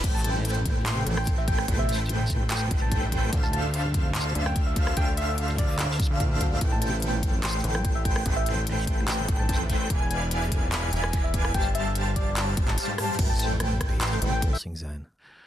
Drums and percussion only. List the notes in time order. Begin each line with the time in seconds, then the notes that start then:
0.04 kick, closed hi-hat, crash
0.24 closed hi-hat
0.45 closed hi-hat
0.65 kick, closed hi-hat
0.86 clap, closed hi-hat
1.07 closed hi-hat
1.17 cross-stick
1.27 kick, closed hi-hat
1.48 kick, closed hi-hat
1.58 cross-stick
1.68 kick, closed hi-hat
1.89 closed hi-hat
2.09 closed hi-hat
2.30 kick, closed hi-hat
2.50 clap, closed hi-hat
2.71 kick, closed hi-hat
2.92 kick, closed hi-hat
3.12 kick, closed hi-hat
3.33 kick, closed hi-hat
3.53 closed hi-hat
3.74 closed hi-hat
3.94 kick, closed hi-hat
4.15 clap, closed hi-hat
4.35 closed hi-hat
4.46 cross-stick
4.56 kick, closed hi-hat
4.76 kick, closed hi-hat
4.87 cross-stick
4.97 kick, closed hi-hat
5.17 closed hi-hat
5.38 closed hi-hat
5.58 kick, closed hi-hat
5.79 clap, closed hi-hat
6.00 kick, closed hi-hat
6.20 kick, closed hi-hat
6.41 kick, closed hi-hat
6.61 kick, closed hi-hat
6.82 closed hi-hat
7.02 closed hi-hat
7.23 kick, closed hi-hat
7.43 clap, closed hi-hat
7.64 closed hi-hat
7.75 cross-stick
7.85 kick, closed hi-hat
8.05 kick, closed hi-hat
8.16 cross-stick
8.26 kick, closed hi-hat
8.46 closed hi-hat
8.67 closed hi-hat
8.87 kick, closed hi-hat
9.08 clap, closed hi-hat
9.29 kick, closed hi-hat
9.49 kick, closed hi-hat
9.70 kick, closed hi-hat
9.90 kick, closed hi-hat
10.11 closed hi-hat
10.31 closed hi-hat
10.52 kick, closed hi-hat
10.72 clap, closed hi-hat
10.93 closed hi-hat
11.04 cross-stick
11.13 kick, closed hi-hat
11.34 kick, closed hi-hat
11.45 cross-stick
11.54 kick, closed hi-hat
11.75 closed hi-hat
11.95 closed hi-hat
12.16 kick, closed hi-hat
12.37 clap, closed hi-hat
12.57 kick, closed hi-hat
12.68 clap
12.78 closed hi-hat
12.98 cross-stick, open hi-hat
13.19 kick, closed hi-hat, crash
13.39 closed hi-hat
13.60 cross-stick, closed hi-hat
13.81 kick, cross-stick, closed hi-hat
14.01 clap, closed hi-hat
14.22 closed hi-hat
14.42 kick, closed hi-hat